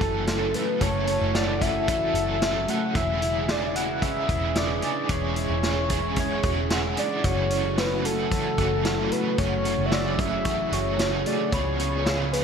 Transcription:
Already playing: F#2 C#3 E3 F#3 A3 C#4 E4 F#4 A4 E5
0.01 F#1 E3 A3 C#4 A4, kick, closed hi-hat
0.27 F#2 C#3 E3 A3 C#4 A4, snare, closed hi-hat
0.54 A3 C#4 A4 B4, closed hi-hat
0.58 E3
0.81 F#1 F#2 C#3 E3 A3 C#4 A4 C#5, kick, closed hi-hat
1.07 A3 C#4 A4, closed hi-hat
1.12 E3
1.21 F#1
1.34 F#2 C#3 E3 A3 C#4 A4 D5 F#5, snare, closed hi-hat
1.61 E3 A3 C#4 A4 E5, kick, closed hi-hat
1.88 E3 A3 C#4, kick, closed hi-hat
1.92 A4
2.14 F#1 A3 C#4 A4, closed hi-hat
2.18 E3
2.42 F#2 C#3 E3 A3 C#4 A4, snare, closed hi-hat
2.68 A3 C#4 A4 F#5, closed hi-hat
2.72 E3
2.95 E1 E3 G#3 C#4 E4 G#4 E5, kick, closed hi-hat
3.22 E4 G#4, closed hi-hat
3.26 C#4
3.49 E3 C#4 E4 G#4 D5 E5, snare, closed hi-hat
3.75 C#4 E4 G#4 F#5, closed hi-hat
4.02 E3 C#4 E4 G#4 E5, kick, closed hi-hat
4.29 E1 E4 G#4, kick, closed hi-hat
4.33 C#4
4.55 E3 C#4 E4 G#4 D5, snare, closed hi-hat
4.82 C#4 E4 G#4 D5, closed hi-hat
5.09 E1 E3 C#4 E4 G#4 C#5, kick, closed hi-hat
5.36 C#4 E4 G#4, closed hi-hat
5.50 E1
5.63 E3 C#4 E4 G#4, snare, closed hi-hat
5.90 E4 G#4, kick, closed hi-hat
5.94 C#4
6.16 E3 C#4 E4 C#5, kick, closed hi-hat
6.21 G#4
6.43 E1 E4 F#4 G#4, kick, closed hi-hat
6.48 C#4
6.57 G#4
6.70 E3 C#4 E4 G#4 F#5, snare, closed hi-hat
6.97 C#4 E4 G#4 D5, closed hi-hat
7.24 F#1 F#2 C#3 E3 F#3 A3 C#4 E4 F#4 C#5, kick, closed hi-hat
7.50 A3 C#4 F#4, closed hi-hat
7.54 E3
7.77 F#2 C#3 E3 A3 C#4 F#4 B4, snare, closed hi-hat
8.05 E3 A3 C#4 F#4 A4, closed hi-hat
8.31 E3 A3 C#4 F#4, kick, closed hi-hat
8.58 F#1 E3 A3 C#4 F#4, kick, closed hi-hat
8.84 F#2 C#3 E3 A3 C#4 F#4, snare, closed hi-hat
9.11 E3 A3 C#4 F#4 B4, closed hi-hat
9.37 F#1 F#2 C#3 E3 A3 C#4 F#4 G#4 C#5 C#6, kick, closed hi-hat
9.64 E3 A3 C#4 F#4, closed hi-hat
9.78 F#1
9.86 E5
9.91 F#2 C#3 E3 A3 C#4 F#4 D5 E6, snare, closed hi-hat
10.17 E3 A3 C#4 F#4 E5, kick, closed hi-hat
10.44 E3 A3 C#4 C#6, kick, closed hi-hat
10.48 F#4
10.71 F#1 A3 C#4 F#4 C#5, closed hi-hat
10.75 E3
10.98 F#2 C#3 E3 A3 C#4 F#4, snare, closed hi-hat
11.25 E3 A3 C#4 F#4 D5, closed hi-hat
11.51 C#2 C#3 F3 G#3 B3 C#4 F4 G#4 C#5 B5, kick, closed hi-hat
11.78 C#4 G#4, closed hi-hat
11.83 B3
12.05 C#3 F3 B3 C#4 G#4 F5, snare, closed hi-hat
12.32 B3 C#4 G#4 B4, closed hi-hat

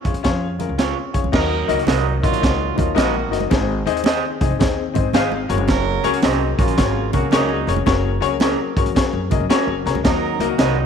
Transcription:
0.05 F2 C#4 F4 G#4 C#5, kick, closed hi-hat
0.14 F#2, closed hi-hat
0.23 F2 C#4 F4 G#4 C#5, kick, snare, closed hi-hat
0.59 C#4 F4 G#4 A#4, closed hi-hat, muted conga, low conga
0.69 C#2
0.77 C#4 F4 G#4 C#5, snare, closed hi-hat, high conga
1.13 D#2 C#4 F4 G#4 C#5, kick, closed hi-hat
1.24 C#2, high conga
1.32 D#2 D#3 F#3 A#3 D#4 F#4 A#4 D#5, kick, snare, crash, muted conga
1.68 C#2 A#3 D#4 F#4 A#4 D#5, closed hi-hat, muted conga
1.79 D#3 A#3 F#4, closed hi-hat
1.86 C2 A#2 F#3 A#3 D#4 F#4 A#4 D#5, snare, closed hi-hat, high conga
2.22 A#1 A#2 F#3 A#3 D#4 F4 F#4 A#4 D#5, kick, closed hi-hat
2.33 closed hi-hat, low conga
2.40 C#2 A#3 D#4 F#4 A#4 D#5, kick, closed hi-hat
2.44 snare
2.76 D#2 F3 A#3 C#4 D#4 F4 F#4 A#4 D#5, kick, closed hi-hat, muted conga, low conga
2.95 A#1 D#3 A#3 D#4 F#4 A#4 D#5, snare, closed hi-hat, high conga
3.14 high conga
3.31 F#1 A#3 D#4 F#4 A#4 D#5, snare, closed hi-hat
3.40 high conga
3.50 G#1 C4 D#4 G#4 C5 D#5, kick, snare, closed hi-hat, muted conga
3.86 D#2 C4 D#4 G#4 C5 D#5, closed hi-hat, muted conga
3.97 closed hi-hat
4.04 C4 D#4 G#4 C5 D#5, snare, closed hi-hat, high conga
4.40 C2 C4 D#4 G#4 C5 D#5, kick, closed hi-hat
4.51 G#1
4.59 D#2 C4 D#4 G#4 C5 D#5, kick, snare, closed hi-hat, low conga
4.94 G#2 C4 D#4 G#4 C5 D#5, kick, closed hi-hat, muted conga, low conga
5.13 G#1 C4 D#4 G#4 C5 D#5 F5, snare, closed hi-hat, high conga
5.32 high conga
5.48 F#1 F#3 A#3 C#4 F#4 G#4 A#4 C#5, closed hi-hat
5.58 high conga
5.68 F#3 C#4 A#4, kick, snare, closed hi-hat, muted conga
6.03 C#2 C#4 F#4 G#4 A#4 C#5, closed hi-hat, muted conga
6.13 C#3 A#3 F#4, closed hi-hat
6.22 C2 D#3 C4 C#4 D#4 F#4 G#4 A#4 D#5, snare, closed hi-hat, high conga
6.58 A#1 C#3 A#3 C#4 F4 F#4 G#4 A#4 C#5, kick, closed hi-hat
6.68 closed hi-hat, low conga
6.76 G#1 C#4 F#4 G#4 A#4 C#5, kick, snare, closed hi-hat
7.12 C2 C#3 A#3 C#4 F#4 G#4 A#4 C#5, kick, closed hi-hat, muted conga, low conga
7.31 C#2 A#2 G#3 C#4 D#4 F#4 G#4 A#4 C#5, snare, closed hi-hat, high conga
7.49 high conga
7.66 F1 C#4 F#4 G#4 A#4 C#5, closed hi-hat
7.76 high conga
7.86 F#1 C#4 F#4 G#4 A#4 C#5, kick, snare, closed hi-hat, muted conga
8.20 C#2 C#4 F#4 G#4 A#4 C#5, closed hi-hat
8.40 C#4 F#4 G#4 A#4 C#5, snare, closed hi-hat, high conga
8.76 G#2 C#4 F#4 G#4 A#4 C#5, kick, closed hi-hat
8.86 F2, closed hi-hat
8.95 C#4 F#4 G#4 A#4 C#5, kick, snare, closed hi-hat, low conga
9.13 F#2
9.30 C#2 C#4 F#4 G#4 A#4 D#5, kick, closed hi-hat, muted conga, low conga
9.40 F#2
9.49 C#4 F#4 G#4 A#4 C#5 F#5, snare, closed hi-hat, high conga
9.67 F#1
9.85 C2 C#4 F#4 G#4 A#4 C#5 A#5, snare, closed hi-hat
9.95 C#2, high conga
10.04 D#2 D#3 F#3 A#3 D#4 F#4 A#4 D#5, kick, snare, closed hi-hat, muted conga
10.39 C#2 A#3 D#4 F#4 A#4 D#5, closed hi-hat, muted conga
10.50 D#3 A#3 F#4
10.58 C2 A#2 F#3 A#3 D#4 F#4 A#4 D#5, snare, closed hi-hat, high conga

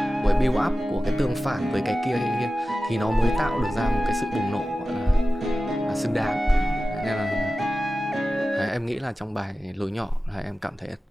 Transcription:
Already playing: C#3 E3 G#3 C#4 D#4 G#4 G#5
0.23 G#3 C#4 D#4 G#4
0.51 G#3 C#4 D#4 G#4
0.77 G#3 C#4 D#4 G#4
1.04 C#3 E3 G#3 C#4 D#4 G#4
1.58 C#3 G#3 B3 E4 G#4
1.85 B3 E4 G#4 F#5
2.12 C#3 G#3 B3 E4 G#4 G#5
2.39 B3 E4 G#4
2.67 G#3 B3 E4 G#4 B5
2.81 B5
2.94 B3 E4 G#4
3.08 A5
3.21 C#3 G#3 B3 E4 G#4 G#5
3.36 B5
3.63 A5
3.76 C#3 G#3 B3 E4 G#4 G#5
4.04 B3 E4 G#4
4.31 C#3 G#3 B3 E4 G#4
4.57 B3 E4 G#4
4.85 G#3 B3 E4 G#4
5.13 B3 E4 G#4
5.41 C#3 G#3 B3 E4 G#4
5.67 C#3 E3 G#3 C#4 D#4 G#4
6.23 G#3 C#4 D#4 G#4 F#5
6.49 C#3 E3 G#3 C#4 D#4 G#4
6.77 G#3 C#4 D#4 G#4
6.97 F#5
7.04 G#3 C#4 D#4 G#4 E5
7.31 G#3 C#4 D#4 G#4
7.58 C#3 E3 G#3 C#4 D#4 G#4 G#5
8.12 C#3 E3 G#3 C#4 D#4 G#4 C#5
8.38 G#3 C#4 D#4 G#4

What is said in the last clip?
cái build up của cái tương phản với cái kia cái kia thì nó mới tạo được ra một cái sự bùng nổ gọi là là xứng đáng ừ. đấy, nên là đấy, em nghĩ là trong bài lối nhỏ là em cảm thấy